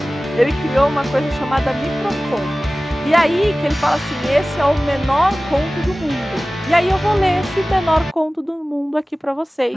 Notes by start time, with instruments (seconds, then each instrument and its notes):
Already playing: picked electric bass G2, overdriven electric guitar D3 A3 D4, tonewheel organ D4 F#4 A4
0.09 lead electric guitar A4
0.23 picked electric bass D2, tonewheel organ D4 F#4 A4, lead electric guitar F#4, ride
0.38 lead electric guitar E4
0.48 picked electric bass D2, overdriven electric guitar D3 A3 D4, tonewheel organ D4 F#4 A4, lead electric guitar F#4, kick, ride
0.77 tonewheel organ D4 F#4 A4, kick, ride
1.04 picked electric bass D2, tonewheel organ D4 F#4 A4, snare, ride
1.30 picked electric bass D2, tonewheel organ D4 F#4 A4, lead electric guitar A5, kick, ride
1.56 picked electric bass D2, overdriven electric guitar D3 A3 D4, tonewheel organ D4 F#4 A4, lead electric guitar E5, kick, ride
1.83 picked electric bass D2, tonewheel organ D4 F#4 A4, ride
2.10 picked electric bass D2, tonewheel organ D4 F#4 A4, lead electric guitar A5, snare, ride
2.25 lead electric guitar C6
2.37 picked electric bass D2, tonewheel organ D4 F#4 A4, ride
2.51 lead electric guitar D6
2.63 picked electric bass D2, overdriven electric guitar D3 A3 D4, tonewheel organ D4 F#4 A4, kick, ride
2.88 picked electric bass D2, tonewheel organ D4 F#4 A4, kick, ride
3.15 picked electric bass A2, tonewheel organ D4 F#4 A4, snare, ride
3.43 picked electric bass D2, tonewheel organ D4 F#4 A4, lead electric guitar A5, kick, ride
3.69 picked electric bass A1, overdriven electric guitar A2 E3 A3, tonewheel organ C#4 E4 A4, kick, crash
3.96 tonewheel organ C#4 E4 A4, crash
4.23 picked electric bass G1, overdriven electric guitar G2 D3 G3, tonewheel organ D4 G4 D5, snare, crash
4.50 tonewheel organ D4 G4 D5, crash
4.76 tonewheel organ D4 G4 D5, kick, crash
5.02 picked electric bass C2, overdriven electric guitar C3 G3 C4, tonewheel organ C4 G4 C5, kick, crash
5.31 snare, crash
5.55 picked electric bass D2, overdriven electric guitar D3 A3 D4, tonewheel organ E4 A4 C#5, kick, crash
5.83 picked electric bass A1, overdriven electric guitar A2 E3, kick, crash
6.09 picked electric bass C2, overdriven electric guitar C3 G3 C4, tonewheel organ E4 A4 E5, crash
6.36 picked electric bass A1, overdriven electric guitar A2 E3 A3, tonewheel organ E4 A4 B4, snare, crash
6.64 tonewheel organ E4 A4 C#5, crash
6.89 picked electric bass G1, overdriven electric guitar G2 D3 G3, tonewheel organ D4 G4 D5, kick, crash
7.16 tonewheel organ D4 G4 D5 G5, kick, crash
7.42 picked electric bass A1, overdriven electric guitar A2 E3 A3, tonewheel organ E4 A4 C#5 A5, snare, crash
7.70 tonewheel organ E4 A4 C#5 C#6, kick, crash
7.95 picked electric bass D2, overdriven electric guitar D3 A3 D4, tonewheel organ D4 A4 D5, kick, crash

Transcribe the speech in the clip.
ele criou uma coisa chamada microcon. E aí que ele fala assim, esse é o menor conto do mundo. E aí eu vou ler esse menor conto do mundo aqui pra vocês.